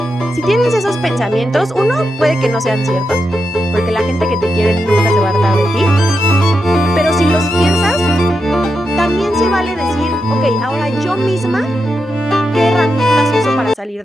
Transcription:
Already playing: cello B2, violin G#5
0.20 viola E4, violin D5 C6
0.42 cello B2, viola E4, violin D5 B5
0.64 viola E4, violin D5 A5
0.86 cello B2, viola E4, violin D5 G#5
1.09 viola E4, violin D5
1.20 violin E5
1.31 cello C3, viola A4, violin C5
1.53 viola A4, violin C5 G5
1.75 cello C3, viola A4, violin C5 A5
1.97 viola A4, violin C5 A5
2.20 cello C3, viola A4, violin C5 C6
2.43 viola A4, violin C5
2.54 violin B5
2.65 cello C3, viola A4, violin C5 A5
2.87 viola A4, violin C5 B5
3.09 cello F2, viola A4, violin C5 C6
3.31 viola A4, violin C5 A5
3.54 cello F2, viola A4, violin C5
3.76 viola A4, violin C5 D6
3.98 cello F2, viola A4, violin C5 C6
4.20 viola A4, violin C5 B5
4.42 cello F2, viola A4, violin C5 A5
4.64 viola A4, violin C5
4.77 violin F5
4.86 cello G#2, viola G#4, violin B4 C6
4.98 viola E4, violin G#4
5.09 viola G#4, violin B4 B5
5.21 viola E4, violin G#4
5.31 cello G#2, viola G#4, violin B4
5.42 viola E4, violin G#4
5.54 viola G#4, violin B4 D6
5.65 viola E4, violin G#4
5.76 cello G2, viola E4, violin A4 E6
5.87 viola C#4, violin G4
5.97 viola E4, violin A4 G6
6.08 viola C#4, violin G4
6.19 cello G2, viola E4, violin A4 E6
6.30 viola C#4, violin G4
6.41 viola E4, violin A4 C#6
6.53 viola C#4, violin G4
6.63 cello F2, viola F4, violin A4 D6
6.75 viola D4, violin F4
6.85 viola F4, violin A4
6.96 viola D4, violin F4
7.07 cello F2, viola F4, violin A4
7.18 viola D4, violin F4
7.29 viola F4, violin A4 E6
7.41 viola D4, violin F4
7.51 cello F2, viola F4, violin A4 F6
7.63 viola D4, violin F4
7.74 viola F4, violin A4
7.85 viola D4, violin F4
7.96 cello F2, viola F4, violin A4
8.07 viola D4, violin F4
8.18 viola F4, violin A4 D6
8.30 viola D4, violin F4
8.41 cello D2, viola D4, violin A4
8.52 viola F4, violin D5
8.63 viola D4, violin A4 G5
8.75 viola F4, violin D5
8.86 cello D2, viola D4, violin A4 A5
8.97 viola F4, violin D5
9.07 viola D4, violin A4 A5
9.20 viola F4, violin D5
9.30 cello D#2, viola D#4, violin A4 B5
9.43 viola F#4, violin B4
9.54 viola D#4, violin A4
9.65 viola F#4, violin B4 A5
9.76 cello E2, viola E4, violin B4 G#5
9.89 viola D4, violin G#4
9.99 viola E4, violin B4 B5
10.12 viola D4, violin G#4
10.23 cello A2, viola A3, violin A4 B5
10.34 viola C4, violin C5
10.46 viola A3, violin A4
10.58 viola C4, violin C5
10.70 cello A2, viola E4, violin A4 A5
10.81 violin C5
10.93 viola D4, violin A4
11.04 violin C5
11.16 cello A2, viola C4, violin A4
11.28 violin C5
11.39 viola B3, violin A4
11.51 violin C5
11.63 cello A2, viola C4, violin A4
11.74 violin C5
11.85 viola D4, violin A4
11.97 violin C5
12.09 cello A2, viola D4, violin E5
12.31 violin G4
12.54 viola C4, violin A4 E5
12.76 violin A4
12.98 viola D4, violin B4
13.33 violin A4
13.44 viola C4, violin G4
13.66 violin A4

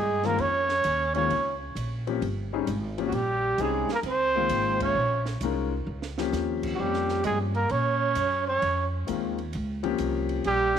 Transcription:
Already playing: upright bass G2, alto saxophone G#3, trumpet G#4
0.23 grand piano D#3 G#3 A#3 C4 F4, alto saxophone A#3, trumpet A#4, snare, ride
0.38 upright bass F2, alto saxophone C#4, trumpet C#5, ride
0.69 snare
0.84 upright bass D#2, hi-hat pedal, ride
1.13 grand piano D#3 G#3 A#3 C4 F4, alto saxophone C#4, trumpet C#5, ride
1.30 upright bass C#2, ride
1.75 upright bass A#1, hi-hat pedal, ride
2.07 grand piano F3 A#3 C4 C#4 G4, ride
2.22 upright bass G1, ride
2.53 grand piano G3 C4 C#4 D#4 G#4
2.67 upright bass G#1, hi-hat pedal, ride
2.98 grand piano F3 A#3 C4 C#4 G4, ride
3.07 alto saxophone F#3, trumpet F#4
3.12 upright bass A#1, alto saxophone G3, trumpet G4, ride
3.58 upright bass C2, grand piano G3 C4 C#4 D#4 G#4, alto saxophone G#3, trumpet G#4, hi-hat pedal, ride
3.89 alto saxophone A#3, muted upright bass stroke, snare, ride
3.94 trumpet A#4
4.03 upright bass C#2, alto saxophone C4, ride
4.09 trumpet C5
4.36 grand piano D#3 G#3 A#3 C4 F4
4.49 upright bass G#1, hi-hat pedal, ride
4.80 alto saxophone C#4, trumpet C#5, kick, ride
4.95 upright bass A#1
5.26 snare
5.41 upright bass C2, grand piano G#3 C#4 D#4 F4 A#4, hi-hat pedal, ride
5.87 upright bass C#2
6.02 snare
6.18 grand piano F3 A#3 C4 C#4 G4, snare
6.33 upright bass D#2, snare, hi-hat pedal
6.63 kick, crash
6.74 alto saxophone F#3 G3, trumpet F#4
6.79 upright bass F2, grand piano F3 A#3 C4 C#4 G4, trumpet G4
6.94 snare
7.09 snare
7.24 upright bass G2, alto saxophone G#3, trumpet G#4, hi-hat pedal, ride
7.55 alto saxophone A#3, trumpet A#4, ride
7.69 upright bass A#2, alto saxophone C#4, trumpet C#5, ride
8.15 upright bass F#2, hi-hat pedal, ride
8.48 alto saxophone C#4, trumpet C#5
8.62 upright bass F2, ride
9.07 upright bass D#2, grand piano D#3 G#3 A#3 C4 F4, hi-hat pedal, ride
9.38 ride
9.53 upright bass C#2, ride
9.83 grand piano F3 A#3 C4 C#4 G4, ride
9.98 upright bass C2, hi-hat pedal, ride
10.29 ride
10.44 upright bass A#1, alto saxophone G3, trumpet G4, ride
10.75 snare

